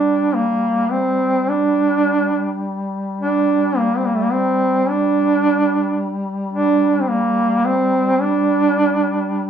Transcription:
Already playing: G3 D4
0.35 A#3
0.91 C4
1.49 D4
3.21 D4
3.77 A#3
3.97 C4
4.06 A#3
4.15 A3
4.23 A#3
4.32 C4
4.89 D4
6.53 D4
7.01 C4
7.09 A#3
7.65 C4
8.21 D4

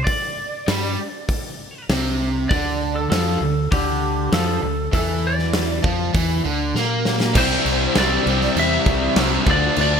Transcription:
0.04 D5, kick, open hi-hat
0.67 G2 G3, snare, open hi-hat
1.29 kick, open hi-hat
1.89 C2 C3, snare, open hi-hat
2.49 D2 D3 D5, kick, open hi-hat
2.96 A4
3.10 F2 F3 A4, snare, open hi-hat
3.41 D2 D3
3.72 D2 D3 G4, kick, open hi-hat
4.32 F2 F3 A4, snare, open hi-hat
4.62 D2 D3
4.93 E2 E3 A4, kick, open hi-hat
5.27 D5
5.39 snare
5.53 snare, open hi-hat
5.84 F2 F3, kick
6.14 E2 E3, kick, open hi-hat
6.45 D2 D3
6.74 A#2 A#3, snare
7.05 snare
7.20 snare
7.35 C2 C3 E3 G3 C4 E4 C5 G5, kick, crash
7.65 C2, crash
7.95 C2 C3 E3 G3 C4 E4 D5, snare, crash
8.23 C2 C3 E3 E4, crash
8.27 C3 G3 C4
8.41 snare
8.56 E2 C3 E3 G3 C4 E4 E5, crash
8.86 C2, kick, crash
9.16 C2 C3 E3 G3 C4 E4, snare, crash
9.46 D2 D3 A3 D4 F4 D5 A5, kick, crash
9.51 D5
9.76 D2 D3 A3 D4 F4, crash
9.81 D5

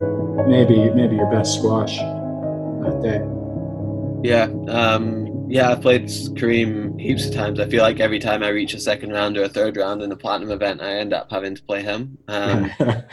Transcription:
Already playing: E3 E4 G#4 C#5
0.00 G#2 B4
0.19 E3
0.37 G#2 C#5
0.58 E3
0.77 G#2 D#5
0.97 E3
1.18 G#2 C5 D#5 G#5
1.38 D#3
1.58 C4
1.98 D#3 E5
2.22 C4
2.43 D#3 D#5
2.65 D#4
2.85 C#2 E4 G#4 C#5
3.09 G#2
3.32 C#3
3.56 E3
3.79 G#2
4.03 C#3
4.29 G#2
4.53 E3
4.79 G#2
5.06 C#4
5.33 C#3
5.62 E3
5.91 G#2
6.22 C#3
6.53 G#2
6.84 E3
7.09 C#2 G#2
7.15 E3 G#3
7.20 C#4 G#4

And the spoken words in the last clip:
maybe maybe your best squash that day. Yeah, um, yeah, I've played Karim heaps of times. I feel like every time I reach a second round or a third round in a platinum event, I end up having to play him. Um,